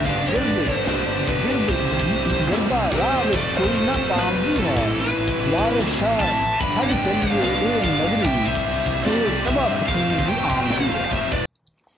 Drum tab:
CC |x---x---x---x---|x---x---x---x---|x---x---x---x---|x---x---x---x---|
SD |--------o-------|--------o-------|--------o-------|--------o-------|
BD |o--o--o-----o---|o--o--o-----o---|o--o--o-----o-o-|---o--o-----o---|

CC |x---x---x---x---|x---x---x---x---|x---x---x---x---|
SD |--------o-------|--------o-------|--------o-------|
BD |o--o--o-----o---|o--o--o-----o---|o--o--o-----o-o-|